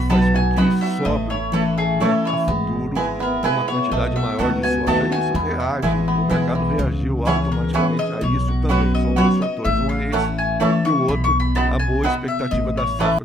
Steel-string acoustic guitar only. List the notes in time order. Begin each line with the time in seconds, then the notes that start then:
Already playing: B2
0.10 F#3 B3 D#4 F#4
0.57 F#3 B3 D#4 F#4
1.05 A2
1.52 E3 A3 C#4 E4
2.00 E3 A3 C#4 E4
2.48 G#3
2.95 G#3 B3 E4
3.19 B3 E4
3.43 G#3 B3 E4
3.68 B3 E4
3.92 B2
4.39 D#3 A3 B3 F#4
4.63 B3 F#4
4.87 D#3 A3 B3 F#4
5.35 E2
5.82 E3 G#3 B3 E4
6.29 E3 G#3 B3 E4
6.79 C#3
7.25 E3 B3 C#4 G#4
7.73 E3 B3 C#4 G#4
7.97 C#4 G#4
8.21 B2
8.69 F#3 B3 C#4 F#4
9.16 F#3 B3 C#4 F#4
9.41 C#4 F#4
9.65 A2
10.13 E3 A3 C#4 E4
10.60 E3 A3 C#4 E4
10.85 C#4 E4
11.08 B2
11.55 C#3
12.03 B2
12.51 A2
12.99 E3 A3 C#4 E4